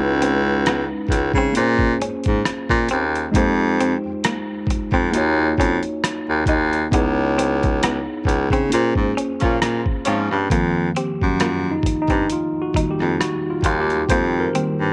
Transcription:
Already playing: baritone saxophone C#2, tine electric piano G#3 C#4 D#4 E4 B4
0.22 clean electric guitar C4, closed hi-hat
0.66 clean electric guitar B3, cross-stick, closed hi-hat
1.09 baritone saxophone C#2, kick, closed hi-hat
1.14 muted clean electric guitar stroke
1.33 baritone saxophone C#3, kick
1.38 clean electric guitar C4
1.53 baritone saxophone A#2, tine electric piano A#3 C4 F4, closed hi-hat
1.57 tine electric piano C#4 G#4 C5
1.79 kick
2.01 baritone saxophone G#2, clean electric guitar C#4, closed hi-hat
2.24 baritone saxophone G#2, kick, closed hi-hat
2.45 cross-stick, closed hi-hat
2.69 baritone saxophone A#2, kick
2.89 baritone saxophone D#2, clean electric guitar C4, closed hi-hat
3.15 closed hi-hat
3.32 baritone saxophone F2, tine electric piano G#3 D#4 F4, kick, closed hi-hat
3.36 clean electric guitar A#3, tine electric piano G4 C5
3.80 clean electric guitar C4, closed hi-hat
4.05 baritone saxophone F2
4.24 clean electric guitar A#3, cross-stick, closed hi-hat
4.67 baritone saxophone F2, muted clean electric guitar stroke, kick, closed hi-hat
4.92 baritone saxophone F2, clean electric guitar C4, kick
5.11 baritone saxophone D#2, tine electric piano A#3 D#4 F4, closed hi-hat
5.16 tine electric piano F#4 C#5
5.58 baritone saxophone F2, clean electric guitar C#4, kick, closed hi-hat
5.83 closed hi-hat
6.04 cross-stick, closed hi-hat
6.29 baritone saxophone D#2
6.46 baritone saxophone D#2, clean electric guitar D#4, kick, closed hi-hat
6.73 closed hi-hat
6.91 baritone saxophone C#2, tine electric piano B3 D#4 E4, clean electric guitar B3, kick, closed hi-hat
6.95 tine electric piano G#4 C#5
7.38 clean electric guitar C4, closed hi-hat
7.63 kick, closed hi-hat
7.83 clean electric guitar B3, cross-stick, closed hi-hat
8.25 baritone saxophone C#2, muted clean electric guitar stroke, kick, closed hi-hat
8.50 baritone saxophone C#3, clean electric guitar C4, kick, closed hi-hat
8.69 baritone saxophone A#2, tine electric piano A#3 C#4 F4, closed hi-hat
8.74 tine electric piano G#4 C5
8.95 baritone saxophone G#2, kick
9.17 clean electric guitar C#4, closed hi-hat
9.40 baritone saxophone A#2, horn section F3 C#4 F4, kick, cross-stick, closed hi-hat
9.62 baritone saxophone A#2, cross-stick, closed hi-hat
9.86 kick
10.05 baritone saxophone G#2, horn section F3 C#4 F4, clean electric guitar C4, closed hi-hat
10.31 baritone saxophone G2, cross-stick
10.50 baritone saxophone F2, tine electric piano D#3 F3 A#3, clean electric guitar A#3, kick, closed hi-hat
10.96 clean electric guitar C4, tine electric piano G4, closed hi-hat
11.22 baritone saxophone F#2, kick
11.40 clean electric guitar A#3, tine electric piano F4, cross-stick, closed hi-hat
11.72 tine electric piano D#4
11.83 baritone saxophone G2, muted clean electric guitar stroke, kick, closed hi-hat
12.02 tine electric piano D#4
12.08 baritone saxophone G2, clean electric guitar C4, kick, closed hi-hat
12.30 tine electric piano F4, closed hi-hat
12.62 tine electric piano F#4
12.74 baritone saxophone F2, tine electric piano D#3 G3 A#3, clean electric guitar D#4, kick, closed hi-hat
12.91 tine electric piano G4
13.00 baritone saxophone F2, cross-stick
13.20 tine electric piano F#4, cross-stick, closed hi-hat
13.50 tine electric piano F4
13.63 baritone saxophone D#2, clean electric guitar F4, kick, closed hi-hat
13.81 tine electric piano G4
13.90 closed hi-hat
14.09 baritone saxophone F2, clean electric guitar A#3, tine electric piano C5, kick, closed hi-hat
14.40 tine electric piano A#4
14.54 tine electric piano D#3 G3 A#3, clean electric guitar C4, closed hi-hat
14.80 baritone saxophone G2

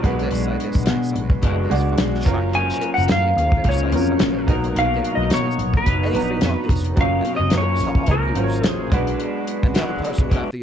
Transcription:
0.03 picked electric bass B1, clean electric guitar F#3 G#3 D4, upright piano G#3 D4 F#4 B4, kick, closed hi-hat
0.08 clean electric guitar B2
0.19 closed hi-hat
0.31 picked electric bass B1, closed hi-hat
0.60 closed hi-hat
0.75 picked electric bass B1, kick
0.86 picked electric bass B2, snare, closed hi-hat
1.16 picked electric bass B1, closed hi-hat
1.30 kick
1.42 picked electric bass F#1, clean electric guitar B2 F#3 G#3 D4, kick, closed hi-hat
1.70 picked electric bass C#2, upright piano G#3 D4 F#4 D5, closed hi-hat
1.98 picked electric bass B1, snare, closed hi-hat
2.15 snare
2.25 picked electric bass F#1, clean electric guitar F3 A#3 C#4, upright piano F#3 C#4 F4 A#4, kick, closed hi-hat
2.52 clean electric guitar F#2 C#3 F3, electric slide guitar G#5, closed hi-hat
2.56 clean electric guitar A#3 C#4
2.81 closed hi-hat
2.94 electric slide guitar F#5
2.98 picked electric bass F#1
3.08 picked electric bass F#2, electric slide guitar F5, snare, closed hi-hat
3.37 picked electric bass D#2, closed hi-hat
3.52 kick
3.64 picked electric bass C#2, clean electric guitar F#2 C#3 F3 A#3 C#4, kick, closed hi-hat
3.69 electric slide guitar C#5
3.92 picked electric bass F2, upright piano F#3 C#4 F4 A#4, closed hi-hat
4.19 picked electric bass A#1, snare, closed hi-hat
4.47 picked electric bass B1, upright piano F#3 B3 D#4 A#4, clean electric guitar A#3 D#4, kick, closed hi-hat
4.51 clean electric guitar F#3
4.64 closed hi-hat
4.75 picked electric bass B1, clean electric guitar B2 F#3 A#3, electric slide guitar F5, closed hi-hat
4.80 clean electric guitar D#4
5.04 closed hi-hat
5.15 picked electric bass B1, electric slide guitar D#5
5.30 picked electric bass B2, electric slide guitar C#5, snare, closed hi-hat
5.58 picked electric bass B1, closed hi-hat
5.74 electric slide guitar B4, kick
5.83 picked electric bass F#1, clean electric guitar B2 F#3, kick, closed hi-hat
5.90 clean electric guitar D#4
6.13 picked electric bass A#1, upright piano F#3 B3 D4 A#5, closed hi-hat
6.22 upright piano D#4
6.41 picked electric bass F2, snare, closed hi-hat
6.69 picked electric bass F1, kick, closed hi-hat
6.84 closed hi-hat
6.96 picked electric bass F#1, clean electric guitar F#2 C#3 F3 A#3 C#4, upright piano F#3 C#4 F4 A#4, kick, closed hi-hat
7.01 electric slide guitar F5
7.25 closed hi-hat
7.36 picked electric bass F#1, electric slide guitar D#5
7.50 picked electric bass F#2, clean electric guitar C#3 F3, snare, closed hi-hat
7.55 clean electric guitar A#3 C#4, electric slide guitar C#5
7.80 picked electric bass A#1, closed hi-hat
7.95 kick
8.06 picked electric bass C#2, clean electric guitar F#2 C#3 F3 A#3 C#4, kick, closed hi-hat
8.11 electric slide guitar A#4
8.35 picked electric bass G#1, upright piano F#3 C#4 F4 C5, closed hi-hat
8.44 upright piano C#5
8.63 picked electric bass A#1, snare, closed hi-hat
8.67 electric slide guitar G#4
8.92 picked electric bass B1, clean electric guitar B2 F#3 G#3 D4, upright piano G#3 D4 F#4 B4, kick, closed hi-hat
9.07 closed hi-hat
9.20 closed hi-hat
9.47 closed hi-hat
9.63 kick
9.74 clean electric guitar B2 F#3 G#3 D4, snare, closed hi-hat
10.04 closed hi-hat
10.18 kick
10.30 clean electric guitar B2 F#3 G#3 D4, kick, closed hi-hat

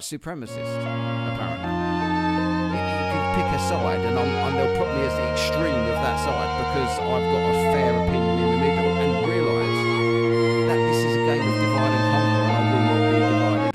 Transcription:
0.48 cello A#2, viola C#4, violin C#5
0.85 violin F5
1.62 cello F2, viola D#4, violin F4 A5
2.01 violin A4
2.37 violin C5
2.73 cello F#2, viola A#4, violin D#5 G#5
3.11 violin C#5
3.45 violin C5
3.80 violin A#4 F#5, viola A#4
4.17 violin G#4
4.51 violin A#4
4.86 cello D#2, viola A#4, violin C5 D#5
5.94 violin C5 G#5
6.31 violin F#5
7.01 cello F2, viola A4, violin A4 F5
7.72 violin D#5
8.08 violin F4 F5, viola A4
8.45 violin A4
8.86 violin C5
9.24 cello A#2, viola F4, violin A#4 C#6
9.62 violin G#4
9.97 violin A#4
10.32 violin C6
10.69 violin A#5
11.41 cello A2, viola D#4, violin C5 C6
11.77 violin A5
12.49 viola D#4, violin A4 F5
12.87 violin A#4
13.22 violin C5
13.58 cello A#2, viola C#4, violin C#5 G#5

